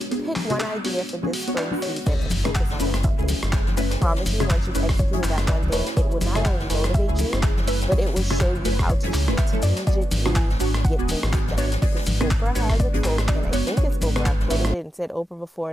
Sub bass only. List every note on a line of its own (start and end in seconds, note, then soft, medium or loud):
2.31 2.75 F#1 loud
2.80 3.11 F#1 loud
3.18 3.34 C#2 medium
3.43 3.97 F#1 medium
4.26 4.70 F#1 loud
4.75 5.06 F#1 loud
5.13 5.20 F#1 medium
5.24 5.55 F#1 medium
5.62 5.69 C#2 medium
5.72 5.82 E1 loud
6.21 6.65 F#1 loud
6.70 7.01 F#1 loud
7.09 7.24 C#2 medium
7.33 7.87 F#1 medium
8.16 8.60 F#1 loud
8.65 8.97 F#1 medium
9.04 9.11 F#1 medium
9.14 9.30 C#2 medium
9.28 9.35 E1 medium
9.63 9.72 F#2 loud
10.11 10.55 G#1 loud
10.60 10.92 G#1 medium
10.99 11.14 D1 medium
11.23 11.77 G#1 medium
12.07 12.50 G#1 loud
12.55 12.87 G#1 loud
12.94 13.01 G#1 medium
13.04 13.36 G#1 medium
13.43 13.50 D1 medium
13.53 13.63 F#1 loud
14.02 14.45 G#1 loud
14.50 14.74 G#1 medium